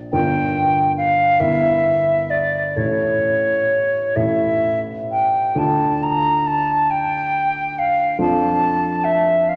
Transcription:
0, 0, Header, 1, 3, 480
1, 0, Start_track
1, 0, Key_signature, -1, "minor"
1, 0, Tempo, 860832
1, 66, Time_signature, 6, 3, 24, 8
1, 1028, Tempo, 930233
1, 2948, Tempo, 895522
1, 3428, Tempo, 859599
1, 5160, End_track
2, 0, Start_track
2, 0, Title_t, "Flute"
2, 0, Program_c, 0, 73
2, 69, Note_on_c, 0, 79, 67
2, 516, Note_off_c, 0, 79, 0
2, 542, Note_on_c, 0, 77, 63
2, 781, Note_on_c, 0, 76, 67
2, 789, Note_off_c, 0, 77, 0
2, 1265, Note_on_c, 0, 74, 53
2, 1272, Note_off_c, 0, 76, 0
2, 1505, Note_on_c, 0, 73, 53
2, 1512, Note_off_c, 0, 74, 0
2, 2223, Note_on_c, 0, 76, 55
2, 2231, Note_off_c, 0, 73, 0
2, 2553, Note_off_c, 0, 76, 0
2, 2716, Note_on_c, 0, 79, 53
2, 2959, Note_on_c, 0, 81, 48
2, 2967, Note_off_c, 0, 79, 0
2, 3197, Note_on_c, 0, 82, 59
2, 3205, Note_off_c, 0, 81, 0
2, 3432, Note_on_c, 0, 81, 63
2, 3440, Note_off_c, 0, 82, 0
2, 3676, Note_on_c, 0, 79, 60
2, 3684, Note_off_c, 0, 81, 0
2, 4169, Note_on_c, 0, 77, 60
2, 4177, Note_off_c, 0, 79, 0
2, 4401, Note_off_c, 0, 77, 0
2, 4405, Note_on_c, 0, 81, 65
2, 4870, Note_on_c, 0, 76, 60
2, 4878, Note_off_c, 0, 81, 0
2, 5117, Note_on_c, 0, 77, 51
2, 5125, Note_off_c, 0, 76, 0
2, 5160, Note_off_c, 0, 77, 0
2, 5160, End_track
3, 0, Start_track
3, 0, Title_t, "Grand piano"
3, 0, Program_c, 1, 0
3, 0, Control_c, 1, 64, 127
3, 71, Note_on_c, 1, 70, 35
3, 72, Note_on_c, 1, 31, 42
3, 73, Note_on_c, 1, 62, 33
3, 73, Note_on_c, 1, 65, 34
3, 76, Control_c, 1, 64, 0
3, 152, Control_c, 1, 64, 127
3, 760, Note_off_c, 1, 70, 0
3, 761, Note_off_c, 1, 31, 0
3, 761, Note_off_c, 1, 62, 0
3, 762, Note_off_c, 1, 65, 0
3, 779, Note_on_c, 1, 70, 31
3, 782, Note_on_c, 1, 31, 38
3, 782, Note_on_c, 1, 64, 33
3, 788, Control_c, 1, 64, 0
3, 880, Control_c, 1, 64, 127
3, 1479, Note_off_c, 1, 70, 0
3, 1480, Note_off_c, 1, 31, 0
3, 1480, Note_off_c, 1, 64, 0
3, 1502, Note_on_c, 1, 69, 29
3, 1504, Note_on_c, 1, 33, 31
3, 1506, Note_on_c, 1, 64, 27
3, 1508, Control_c, 1, 64, 0
3, 1602, Control_c, 1, 64, 127
3, 2203, Note_off_c, 1, 69, 0
3, 2204, Note_off_c, 1, 33, 0
3, 2204, Note_off_c, 1, 64, 0
3, 2222, Note_on_c, 1, 69, 27
3, 2223, Note_on_c, 1, 64, 27
3, 2224, Note_on_c, 1, 33, 34
3, 2928, Note_off_c, 1, 69, 0
3, 2929, Note_off_c, 1, 33, 0
3, 2929, Note_off_c, 1, 64, 0
3, 2941, Note_on_c, 1, 69, 29
3, 2943, Note_on_c, 1, 38, 35
3, 2944, Note_on_c, 1, 62, 29
3, 2946, Note_on_c, 1, 65, 28
3, 2957, Control_c, 1, 64, 0
3, 3046, Control_c, 1, 64, 127
3, 4372, Note_off_c, 1, 69, 0
3, 4373, Note_off_c, 1, 38, 0
3, 4374, Note_off_c, 1, 62, 0
3, 4375, Note_off_c, 1, 65, 0
3, 4392, Note_on_c, 1, 41, 38
3, 4392, Note_on_c, 1, 69, 32
3, 4393, Note_on_c, 1, 62, 31
3, 4393, Note_on_c, 1, 65, 34
3, 4407, Control_c, 1, 64, 0
3, 4514, Control_c, 1, 64, 127
3, 5160, Note_off_c, 1, 41, 0
3, 5160, Note_off_c, 1, 62, 0
3, 5160, Note_off_c, 1, 65, 0
3, 5160, Note_off_c, 1, 69, 0
3, 5160, End_track
0, 0, End_of_file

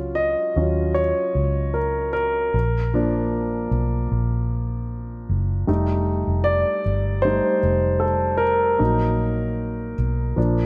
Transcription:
0, 0, Header, 1, 3, 480
1, 0, Start_track
1, 0, Tempo, 785340
1, 1554, Time_signature, 4, 2, 24, 8
1, 6509, End_track
2, 0, Start_track
2, 0, Title_t, "Grand piano"
2, 0, Program_c, 0, 0
2, 0, Control_c, 0, 64, 127
2, 0, Note_on_c, 0, 54, 36
2, 0, Note_on_c, 0, 61, 34
2, 0, Note_on_c, 0, 65, 43
2, 93, Note_on_c, 0, 75, 71
2, 342, Note_off_c, 0, 54, 0
2, 342, Note_on_c, 0, 54, 37
2, 347, Note_off_c, 0, 61, 0
2, 347, Note_off_c, 0, 65, 0
2, 347, Note_on_c, 0, 61, 31
2, 347, Note_on_c, 0, 65, 37
2, 562, Note_off_c, 0, 54, 0
2, 565, Note_off_c, 0, 61, 0
2, 565, Note_off_c, 0, 65, 0
2, 578, Note_on_c, 0, 73, 68
2, 598, Note_off_c, 0, 75, 0
2, 1062, Note_on_c, 0, 70, 55
2, 1080, Note_off_c, 0, 73, 0
2, 1292, Note_off_c, 0, 70, 0
2, 1301, Note_on_c, 0, 70, 69
2, 1560, Control_c, 0, 64, 0
2, 1681, Control_c, 0, 64, 127
2, 1796, Note_on_c, 0, 53, 41
2, 1801, Note_on_c, 0, 58, 39
2, 1803, Note_on_c, 0, 62, 49
2, 2246, Note_off_c, 0, 70, 0
2, 3450, Note_off_c, 0, 53, 0
2, 3453, Note_off_c, 0, 58, 0
2, 3454, Note_off_c, 0, 62, 0
2, 3467, Note_on_c, 0, 55, 42
2, 3471, Note_on_c, 0, 57, 39
2, 3475, Note_on_c, 0, 63, 47
2, 3482, Control_c, 0, 64, 0
2, 3572, Control_c, 0, 64, 127
2, 3936, Note_on_c, 0, 74, 83
2, 4162, Note_off_c, 0, 55, 0
2, 4164, Note_off_c, 0, 57, 0
2, 4165, Note_off_c, 0, 63, 0
2, 4413, Note_on_c, 0, 72, 75
2, 4429, Note_on_c, 0, 55, 36
2, 4430, Note_on_c, 0, 57, 35
2, 4433, Note_off_c, 0, 74, 0
2, 4433, Note_on_c, 0, 63, 41
2, 4641, Note_off_c, 0, 55, 0
2, 4641, Note_off_c, 0, 57, 0
2, 4643, Note_off_c, 0, 63, 0
2, 4888, Note_on_c, 0, 69, 60
2, 4908, Note_off_c, 0, 72, 0
2, 5119, Note_on_c, 0, 70, 78
2, 5140, Note_off_c, 0, 69, 0
2, 5371, Note_on_c, 0, 54, 41
2, 5373, Note_on_c, 0, 58, 36
2, 5374, Note_on_c, 0, 63, 46
2, 5387, Control_c, 0, 64, 0
2, 5477, Control_c, 0, 64, 127
2, 6064, Note_off_c, 0, 70, 0
2, 6070, Note_off_c, 0, 54, 0
2, 6072, Note_off_c, 0, 58, 0
2, 6072, Note_off_c, 0, 63, 0
2, 6334, Note_on_c, 0, 53, 39
2, 6338, Note_on_c, 0, 58, 36
2, 6343, Note_on_c, 0, 62, 42
2, 6348, Control_c, 0, 64, 0
2, 6451, Control_c, 0, 64, 127
2, 6509, Note_off_c, 0, 53, 0
2, 6509, Note_off_c, 0, 58, 0
2, 6509, Note_off_c, 0, 62, 0
2, 6509, End_track
3, 0, Start_track
3, 0, Title_t, "Fingered electric bass"
3, 0, Program_c, 1, 33
3, 0, Note_on_c, 1, 37, 57
3, 210, Note_off_c, 1, 37, 0
3, 344, Note_on_c, 1, 39, 65
3, 683, Note_off_c, 1, 39, 0
3, 825, Note_on_c, 1, 37, 57
3, 1527, Note_off_c, 1, 37, 0
3, 1553, Note_on_c, 1, 34, 78
3, 2251, Note_off_c, 1, 34, 0
3, 2269, Note_on_c, 1, 35, 69
3, 2496, Note_off_c, 1, 35, 0
3, 2515, Note_on_c, 1, 34, 71
3, 3210, Note_off_c, 1, 34, 0
3, 3235, Note_on_c, 1, 30, 75
3, 3458, Note_off_c, 1, 30, 0
3, 3476, Note_on_c, 1, 29, 80
3, 3809, Note_off_c, 1, 29, 0
3, 3834, Note_on_c, 1, 29, 65
3, 4055, Note_off_c, 1, 29, 0
3, 4190, Note_on_c, 1, 31, 72
3, 4520, Note_off_c, 1, 31, 0
3, 4664, Note_on_c, 1, 29, 69
3, 5355, Note_off_c, 1, 29, 0
3, 5381, Note_on_c, 1, 34, 82
3, 6076, Note_off_c, 1, 34, 0
3, 6102, Note_on_c, 1, 35, 66
3, 6325, Note_off_c, 1, 35, 0
3, 6341, Note_on_c, 1, 34, 71
3, 6509, Note_off_c, 1, 34, 0
3, 6509, End_track
0, 0, End_of_file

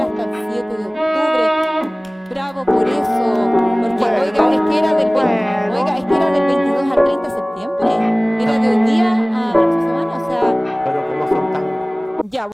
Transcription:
0, 0, Header, 1, 3, 480
1, 0, Start_track
1, 0, Tempo, 855920
1, 62, Time_signature, 3, 2, 24, 8
1, 4862, Tempo, 877193
1, 6803, End_track
2, 0, Start_track
2, 0, Title_t, "Felt piano"
2, 0, Program_c, 0, 0
2, 0, Control_c, 0, 64, 127
2, 0, Note_on_c, 0, 51, 31
2, 0, Note_on_c, 0, 54, 35
2, 0, Note_on_c, 0, 63, 33
2, 0, Note_on_c, 0, 75, 35
2, 72, Control_c, 0, 64, 0
2, 74, Note_off_c, 0, 51, 0
2, 174, Control_c, 0, 64, 127
2, 1477, Note_off_c, 0, 54, 0
2, 1478, Note_off_c, 0, 63, 0
2, 1479, Note_off_c, 0, 75, 0
2, 1500, Note_on_c, 0, 35, 50
2, 1510, Control_c, 0, 64, 0
2, 1587, Control_c, 0, 64, 127
2, 1981, Note_on_c, 0, 54, 40
2, 2458, Note_on_c, 0, 63, 41
2, 2461, Note_on_c, 0, 75, 43
2, 2742, Note_off_c, 0, 54, 0
2, 2908, Note_off_c, 0, 35, 0
2, 2911, Note_off_c, 0, 63, 0
2, 2912, Note_off_c, 0, 75, 0
2, 2934, Note_on_c, 0, 34, 47
2, 2942, Control_c, 0, 64, 0
2, 3049, Control_c, 0, 64, 127
2, 3422, Note_on_c, 0, 54, 42
2, 3905, Note_on_c, 0, 65, 37
2, 3909, Note_on_c, 0, 73, 45
2, 4194, Note_off_c, 0, 54, 0
2, 4363, Note_off_c, 0, 65, 0
2, 4364, Note_off_c, 0, 34, 0
2, 4365, Note_off_c, 0, 73, 0
2, 4384, Note_on_c, 0, 33, 53
2, 4396, Control_c, 0, 64, 0
2, 4475, Control_c, 0, 64, 127
2, 4859, Note_on_c, 0, 68, 35
2, 5340, Note_on_c, 0, 64, 38
2, 5341, Note_on_c, 0, 73, 39
2, 5621, Note_off_c, 0, 68, 0
2, 5794, Note_off_c, 0, 33, 0
2, 5798, Note_off_c, 0, 64, 0
2, 5798, Note_off_c, 0, 73, 0
2, 5817, Note_on_c, 0, 35, 41
2, 5827, Control_c, 0, 64, 0
2, 5934, Control_c, 0, 64, 127
2, 6306, Note_on_c, 0, 54, 35
2, 6784, Note_on_c, 0, 63, 34
2, 6803, Note_off_c, 0, 35, 0
2, 6803, Note_off_c, 0, 54, 0
2, 6803, Note_off_c, 0, 63, 0
2, 6803, End_track
3, 0, Start_track
3, 0, Title_t, "Cello"
3, 0, Program_c, 1, 42
3, 59, Note_on_c, 1, 56, 59
3, 537, Note_off_c, 1, 56, 0
3, 547, Note_on_c, 1, 63, 67
3, 1026, Note_on_c, 1, 54, 58
3, 1034, Note_off_c, 1, 63, 0
3, 1497, Note_on_c, 1, 56, 67
3, 1506, Note_off_c, 1, 54, 0
3, 1736, Note_off_c, 1, 56, 0
3, 1739, Note_on_c, 1, 58, 65
3, 2219, Note_on_c, 1, 56, 67
3, 2227, Note_off_c, 1, 58, 0
3, 2933, Note_on_c, 1, 54, 70
3, 2942, Note_off_c, 1, 56, 0
3, 3413, Note_on_c, 1, 61, 64
3, 3422, Note_off_c, 1, 54, 0
3, 3900, Note_off_c, 1, 61, 0
3, 4380, Note_on_c, 1, 57, 81
3, 5330, Note_on_c, 1, 52, 60
3, 5338, Note_off_c, 1, 57, 0
3, 5812, Note_off_c, 1, 52, 0
3, 5815, Note_on_c, 1, 51, 58
3, 6803, Note_off_c, 1, 51, 0
3, 6803, End_track
0, 0, End_of_file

